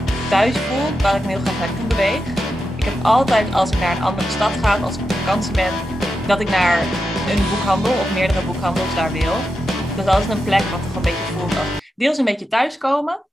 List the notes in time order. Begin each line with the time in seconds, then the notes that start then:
0.07 E1 E2 B2 E3, kick, crash
0.31 E1 E2 B2, open hi-hat
0.43 E1 E2 B2
0.54 D2 D3 A3 D4, snare, open hi-hat
0.77 open hi-hat
0.88 E1 E2 B2
1.00 G1 G2 D3, kick, open hi-hat
1.12 E1 E2 B2
1.23 E1 E2 B2, open hi-hat
1.34 E1 E2 B2
1.45 E1 E2 B2 E3, snare, open hi-hat
1.68 E1 E2 B2, snare, open hi-hat
1.80 E1 E2 B2
1.91 E2 E3 B3 E4, kick, open hi-hat
2.14 E1 E2 B2, open hi-hat
2.26 E1 E2 B2
2.36 D2 D3 A3, snare, open hi-hat
2.49 E1 E2 B2
2.59 E1 E2 B2, open hi-hat
2.82 G1 G2 D3, kick, open hi-hat
2.93 E1 E2 B2
3.05 E1 E2 B2, open hi-hat
3.16 E1 E2 B2
3.27 A1 A2 E3, snare, open hi-hat
3.39 E1 E2 B2
3.51 open hi-hat
3.61 E1 E2 B2
3.73 E1 E2 B2 E3, kick, open hi-hat
3.96 E1 E2 B2, open hi-hat
4.07 E1 E2 B2
4.18 D2 D3 A3 D4, snare, open hi-hat
4.32 snare
4.42 open hi-hat
4.53 E1 E2 B2
4.64 G1 G2 D3, kick, open hi-hat
4.76 E1 E2 B2
4.87 E1 E2 B2, open hi-hat
4.99 E1 E2 B2
5.09 E1 E2 B2 E3, snare, open hi-hat
5.32 E1 E2 B2, open hi-hat
5.44 E1 E2 B2
5.55 E2 E3 B3 E4, kick, open hi-hat
5.78 E1 E2 B2, open hi-hat
5.89 E1 E2 B2
6.00 D2 D3 A3, snare, open hi-hat
6.12 E1 E2 B2
6.24 E1 E2 B2, open hi-hat
6.46 A1 A2 E3, snare
6.58 E1 E2 B2, snare
6.69 D2 D3 A3
6.81 E1 E2 B2, snare
6.92 A1 A2 E3 A3, snare
7.15 E1 E2 B2, snare
7.25 G1 G2 D3, snare
7.37 E1 E2 B2 E3, kick, crash
7.61 E1 E2 B2, open hi-hat
7.73 E1 E2 B2
7.84 D2 D3 A3 D4, snare, open hi-hat
7.98 snare
8.07 open hi-hat
8.19 E1 E2 B2
8.30 G1 G2 D3, kick, open hi-hat
8.43 E1 E2 B2
8.53 E1 E2 B2, open hi-hat
8.64 E1 E2 B2
8.75 E1 E2 B2 E3, snare, open hi-hat
8.99 E1 E2 B2, open hi-hat
9.10 E1 E2 B2
9.20 E2 E3 B3 E4, kick, open hi-hat
9.43 E1 E2 B2, open hi-hat
9.55 E1 E2 B2
9.67 D2 D3 A3, snare, open hi-hat
9.77 E1 E2 B2
9.90 E1 E2 B2, open hi-hat
10.13 G1 G2 D3, kick, open hi-hat
10.25 E1 E2 B2
10.36 E1 E2 B2, open hi-hat
10.46 E1 E2 B2
10.58 A1 A2 E3, snare, open hi-hat
10.70 E1 E2 B2
10.81 open hi-hat
10.94 E1 E2 B2
11.04 A1 A2 E3 A3, kick, open hi-hat
11.28 A1 A2 E3, open hi-hat
11.39 A1 A2 E3
11.48 G1 G2 D3 G3, snare, open hi-hat
11.74 open hi-hat